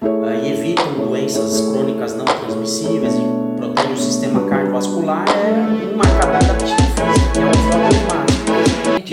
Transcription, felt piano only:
X:1
M:4/4
L:1/8
Q:1/4=160
K:A
V:1 name="Felt piano"
[A,EGc]4- [A,EGc] [A,EGc]2 [A,EGc] | [A,EGc]4- [A,EGc] [A,EGc]2 [A,EGc] | [B,,A,Dc]4- [B,,A,Dc] [B,,A,Dc]2 [=G,DFB] | [=G,DFB]4- [G,DFB] z3 |
[A,EGc]4- [A,EGc] [A,EGc]2 [A,EGc] | [A,Ec]4- [A,Ec] [A,EGc]2 [A,EGc] |]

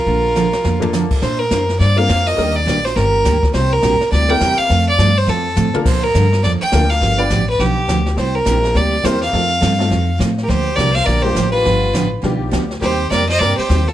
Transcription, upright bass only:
X:1
M:4/4
L:1/8
Q:"Swing" 1/4=207
K:Bb
V:1 name="Upright bass" clef=bass
B,,,4 F,,4 | B,,2 _G,,2 =G,,2 F,,2 | E,,2 B,,,2 G,,,2 D,,2 | C,,2 B,,, z D,,2 =E,, z |
F,,2 G,,2 F,,2 A,, z | B,,2 G,,2 F,, z D,,2 | G,,,2 A,,,2 =B,,,2 D,,2 | C,,2 B,,,2 D,,2 =E,,2 |
F,,2 G,,2 F,,2 A,,2 | D,,2 C,,2 B,,,2 A,,,2 | G,,,2 A,,,2 =B,,,2 D,,2 | E,,2 F,,2 G,, z E,,2 |]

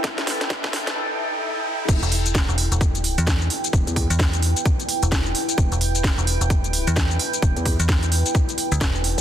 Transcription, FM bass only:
X:1
M:4/4
L:1/16
Q:"Swing 16ths" 1/4=130
K:Em
V:1 name="FM bass" clef=bass
z16 | z E,,,4 E,,,2 E,,,4 E,,3 z2 | z3 E,,4 z4 E,,,3 z2 | z E,,,4 E,,,2 E,,,4 E,,3 z2 |
z3 E,,4 z4 D,, E,,,3 z |]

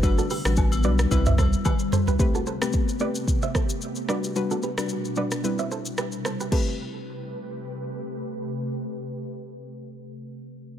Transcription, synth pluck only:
X:1
M:4/4
L:1/16
Q:"Swing 16ths" 1/4=111
K:Ador
V:1 name="Synth pluck"
[G,DFB]2 z [G,DFB] z2 [G,DFB]2 [G,CEB]6- [G,CEB] z | [A,CGB]2 z [A,CGB] z2 [A,CGB]2 z6 [G,DFB]2 | [G,DFB]2 z [G,DFB] z2 [G,DFB]2 [G,CEB]6- [G,CEB] z | [A,CGB]16- |
[A,CGB]16 |]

